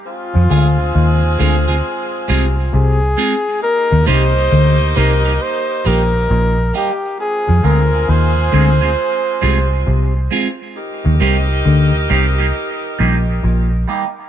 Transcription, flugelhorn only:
X:1
M:4/4
L:1/8
Q:"Swing 16ths" 1/4=67
K:Eb
V:1 name="Flugelhorn"
F3 z3 A2 | B c2 B c B2 G | A B c4- c z | z8 |]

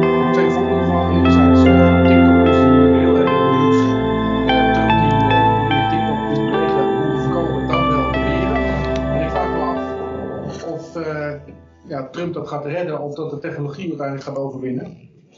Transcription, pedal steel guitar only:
X:1
M:4/4
L:1/8
Q:1/4=74
K:Flyd
V:1 name="Pedal steel guitar"
c3 e f f e z | c3 g a a g z | G3 d e e2 A | G6 z2 |]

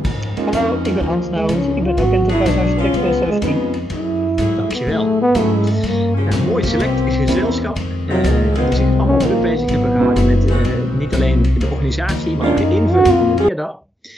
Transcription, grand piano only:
X:1
M:4/4
L:1/8
Q:"Swing" 1/4=125
K:Db
V:1 name="Grand piano"
z [A,B,DEF]2 [A,B,DEF] z4 | z6 [F,A,_CDE] z | z6 [G,A,=A,D_F] z | z6 [=G,B,CD=E] z |
z6 [F,A,CEF] z | z [A,=B,C=EG] z6 | z3 [A,B,DEF] z4 |]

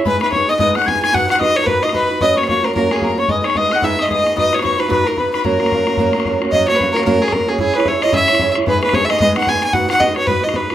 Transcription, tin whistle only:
X:1
M:4/4
L:1/8
Q:"Swing" 1/4=223
K:F#mix
V:1 name="Tin whistle"
b b c' d' d' f' g' g' | f' f' d' c' b d' b2 | d' c' c' a a g a c' | d' c' d' f' e' d' d' z |
d'2 c' b b a b b | a6- a z | z8 | z8 |
z8 | z8 |]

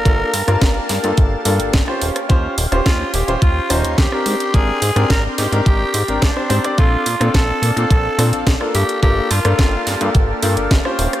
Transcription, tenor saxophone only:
X:1
M:4/4
L:1/16
Q:1/4=107
K:Gm
V:1 name="Tenor saxophone"
B6 z8 z2 | z4 F2 G2 F2 E2 G4 | _A4 B2 G2 G4 D3 z | F4 A4 A4 z2 G2 |
G2 F6 z8 |]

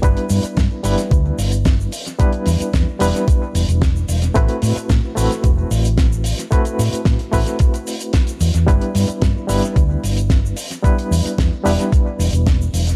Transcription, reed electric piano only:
X:1
M:4/4
L:1/8
Q:1/4=111
K:Ador
V:1 name="Reed electric piano"
[G,B,DEB]3 [G,B,DEB]4 z | [G,B,DEB]3 [G,B,DEB]4- [G,B,DEB] | [A,CEFB]3 [A,CEFB]4- [A,CEFB] | [A,CEFB]3 [A,CEFB]4- [A,CEFB] |
[G,B,DEB]3 [G,B,DEB]4 z | [G,B,DEB]3 [G,B,DEB]4- [G,B,DEB] |]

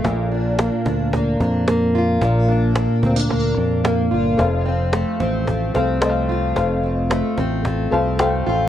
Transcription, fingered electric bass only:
X:1
M:4/4
L:1/16
Q:1/4=110
K:Bb
V:1 name="Fingered electric bass" clef=bass
B,,,4- B,,, z D,,4 F,,6 | B,,,4- B,,, z D,,4 F,,4 G,,,2 | F,,,4- F,,, z A,,,4 C,,6 | F,,,4- F,,, z A,,,4 C,,4 A,,,2 |]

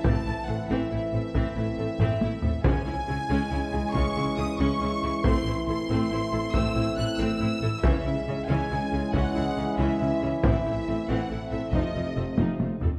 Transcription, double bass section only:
X:1
M:12/8
L:1/8
Q:3/8=92
K:Alyd
V:1 name="Double bass section" clef=bass
A,,, A,,, A,,, A,,, A,,, A,,, A,,, A,,, A,,, A,,, A,,, A,,, | C,, C,, C,, C,, C,, C,, C,, C,, C,, C,, C,, C,, | A,,, A,,, A,,, A,,, A,,, A,,, A,,, A,,, A,,, A,,, A,,, A,,, | C,, C,, C,, C,, C,, C,, C,, C,, C,, C,, C,, C,, |
A,,, A,,, A,,, A,,, A,,, A,,, =F,,, F,,, F,,, F,,, F,,, F,,, |]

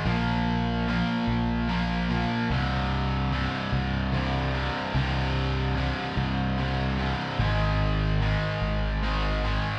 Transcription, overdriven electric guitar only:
X:1
M:6/8
L:1/8
Q:3/8=49
K:Cm
V:1 name="Overdriven electric guitar" clef=bass
[B,,F,B,]2 [B,,F,B,]2 [B,,F,B,] [B,,F,B,] | [C,,G,,C,]2 [C,,G,,C,]2 [C,,G,,C,] [C,,G,,C,] | [C,,G,,C,]2 [C,,G,,C,]2 [C,,G,,C,] [C,,G,,C,] | [A,,E,A,]2 [A,,E,A,]2 [A,,E,A,] [A,,E,A,] |]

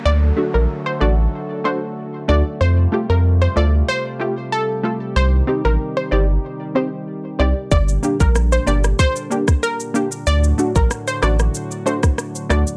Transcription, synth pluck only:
X:1
M:4/4
L:1/16
Q:1/4=94
K:Dphr
V:1 name="Synth pluck"
d z2 B z c d z3 c z3 d z | c z2 B z c d z c3 z A3 z | c z2 B z c d z3 c z3 d z | d z2 B z c d z c3 z B3 z |
d z2 B z c d z3 c z3 d z |]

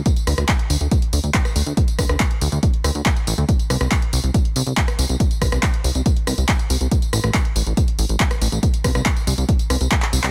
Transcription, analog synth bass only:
X:1
M:4/4
L:1/16
Q:1/4=140
K:C
V:1 name="Analog synth bass" clef=bass
z2 D,, D,, z2 D,, D,, z2 D,, D,, z2 D,, D,, | z2 D,, D,, z2 D,, D,, z2 D,, D,, z2 A,,, D,, | z2 C,, C,, z2 C,, C,, z2 C,, C,, z2 C,, C,, | z2 C,, C,, z2 C,, C,, z2 C,, C,, z2 C,, C,, |
z2 A,,, A,,, z2 A,,, A,,, z2 A,,, A,,, z2 A,,, A,,, | z2 C,, C,, z2 C,, C,, z2 C,, C,, z2 C,, C,, |]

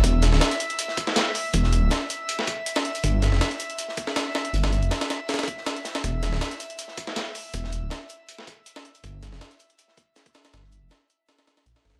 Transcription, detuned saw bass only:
X:1
M:4/4
L:1/16
Q:1/4=160
K:Em
V:1 name="Detuned saw bass" clef=bass
E,,,3 D,,, z12 | E,,,3 D,,, z12 | G,,,3 =F,,, z12 | G,,,3 =F,,, z12 |
E,,,3 D,,, z12 | E,,,3 D,,, z12 | G,,,3 =F,,, z12 | G,,,3 =F,,, z8 _B,,, z G,,, C,, |]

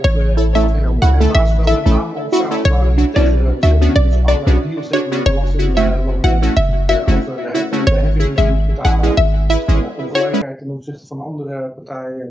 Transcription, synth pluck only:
X:1
M:4/4
L:1/16
Q:"Swing 16ths" 1/4=92
K:A
V:1 name="Synth pluck"
c z2 e2 z f2 e z e z4 z | c z2 d2 z e2 d z d z3 c z | c z2 e2 z f2 e z e z4 z | c z2 e2 z f2 e z e z3 c z |]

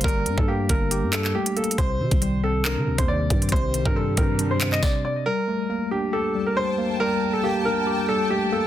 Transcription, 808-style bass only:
X:1
M:4/4
L:1/16
Q:1/4=138
K:Gm
V:1 name="808-style bass" clef=bass
G,,,2 G,, G,,3 G,,,3 G,,3 z4 | C,,2 C, C,,6 E, C,, E,,3 G,,2 | C,,3 G,,3 G,,6 z4 | z16 |
z16 |]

